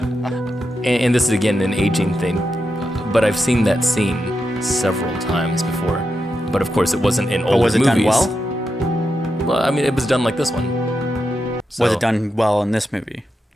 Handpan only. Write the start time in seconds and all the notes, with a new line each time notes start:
0.02 B2 B3
0.31 B4
0.47 B3
0.77 F#4
0.91 B3
1.20 F#4
1.49 B3
1.77 E3 G4
2.23 B3
2.36 G4
2.81 B3
3.11 B4
3.25 B3
3.53 B2 B3
3.83 B4
3.98 B3
4.27 F#4
4.42 B3
4.70 F#4
5.00 B3
5.29 E3 G4
5.74 B3
5.88 G4
6.32 B3
6.62 B4
6.75 B3
7.04 B2 B3
7.34 B4
7.49 B3
7.78 F#4
7.93 B3
8.21 F#4
8.51 B3
8.80 E3 G4
9.25 B3
9.40 G4
9.84 B3
10.15 B4
10.29 B3
10.56 B2 B3
10.88 B4
11.02 B3
11.31 F#4
11.46 B3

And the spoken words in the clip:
and, and this is again an aging thing, but I've seen that scene several times before. But of course, it wasn't in older but was it movies. done well Well, I mean, it was done like this one. was it done well in this movie